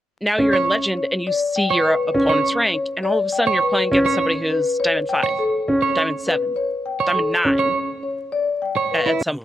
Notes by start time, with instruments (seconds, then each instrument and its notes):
0.38 grand piano C#4
0.53 clean electric guitar C#5
0.97 marimba C#5
1.27 marimba D5
1.56 marimba G5
1.70 clean electric guitar C#5
1.86 marimba B4
2.14 grand piano C#4
2.29 clean electric guitar C#5
2.74 marimba C#5
3.03 marimba D5
3.32 marimba G5
3.47 clean electric guitar C#5
3.62 marimba B4
3.91 grand piano C#4
4.06 clean electric guitar C#5
4.50 marimba B4
4.80 marimba C#5
5.09 marimba G5
5.23 clean electric guitar C#5
5.39 marimba A4
5.68 grand piano C#4
5.82 clean electric guitar C#5
6.27 marimba B4
6.56 marimba C#5
6.86 marimba G5
7.00 clean electric guitar C#5
7.15 marimba A4
7.45 grand piano C#4
7.59 clean electric guitar C#5
8.03 marimba C#5
8.32 marimba D5
8.62 marimba G5
8.77 clean electric guitar C#5
8.91 marimba B4
9.06 clean electric guitar E4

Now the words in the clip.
now you're in Legend and you see your opponent's rank, and all of a sudden you're playing against somebody who's Diamond Five, Diamond Seven, Diamond Nine at, at some Mhm.